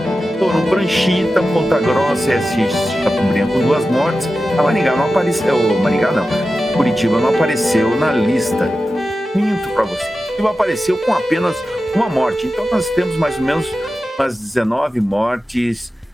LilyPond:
<<
  \new Staff \with { instrumentName = "Fiddle" } { \time 12/8 \key g \major \tempo 4. = 135 a'8 a'8 b'8 c''8 b'8 a'8 b'8 a'8 b'8 a'4. | g'8.~ g'32 b'32 a'8 g'4 b'8 d''8 e''8 d''8 b'4 b'8 | a'4 c''8 b'8 a'8 c''8 b'8 a'8 g'8 a'4. | a'4 b'8 a'8 b'8 c''8 d''8 e''8 d''8 b'4 b'8 |
a'8 g'8 a'8 b'8 g'8 a'8 b'2~ b'8 r8 | g'4 a'8 g'4 b'8 d''8 e''16. e''32 d''8 b'4 b'8 | a'4 c''8 b'8 a'16. d''32 c''8 b'8 a'8 g'8 a'4. | b'4 b'8 a'4 g'8 g'8 a'8 b'16. c''32 d''8 c''8 b'8 | }
  \new Staff \with { instrumentName = "Twelve-string acoustic guitar" } { \time 12/8 \key g \major <d fis a d' e'>8 <fis a d' e'>16 <a d' e'>8 <a d' e'>16 <d fis a d' e'>8 <fis a d' e'>16 <a d' e'>8 <a d' e'>16 <d fis a d' e'>8 <fis a d' e'>16 <a d' e'>8 <a d' e'>16 <d fis a d' e'>8 <fis a d' e'>16 <a d' e'>8 <a d' e'>16 | <g, d g b d' g'>8 <g b d' g'>16 <g b d' g'>8 <g b d' g'>16 <g, d g b d' g'>8 <g b d' g'>16 <g b d' g'>8 <g b d' g'>16 <g, d g b d' g'>8 <g b d' g'>16 <g b d' g'>8 <g b d' g'>16 <g, d g b d' g'>8 <g b d' g'>16 <g b d' g'>8 <g b d' g'>16 | <c e g d' g'>8 <e g d' g'>16 <g d' g'>8 <g d' g'>16 <c e g d' g'>8 <e g d' g'>16 <g d' g'>8 <g d' g'>16 <c e g d' g'>8 <e g d' g'>16 <g d' g'>8 <g d' g'>16 <c e g d' g'>8 <e g d' g'>16 <g d' g'>8 <g d' g'>16 | <d fis a d' fis'>8 <fis a d' fis'>16 <a d' fis'>8 <a d' fis'>16 <d fis a d' fis'>8 <fis a d' fis'>16 <a d' fis'>8 <a d' fis'>16 <d fis a d' fis'>8 <fis a d' fis'>16 <a d' fis'>8 <a d' fis'>16 <d fis a d' fis'>8 <fis a d' fis'>16 <a d' fis'>8 <a d' fis'>16 |
<g b d' a'>8 <g b d' a'>16 <b d' a'>8 <b d' a'>16 <g b d' a'>8 <g b d' a'>16 <b d' a'>8 <b d' a'>16 <g b d' a'>8 <g b d' a'>16 <b d' a'>8 <b d' a'>16 <g b d' a'>8 <g b d' a'>16 <b d' a'>8 <b d' a'>16 | r1. | r1. | r1. | }
>>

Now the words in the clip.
foram Pranchita, Ponta Grossa e S. Chateaubriand com duas mortes. A Maringá não apareceu. Maringá não. Curitiba não apareceu na lista. Minto para você. Curitiba apareceu com apenas uma morte. Então nós temos mais ou menos umas 19 mortes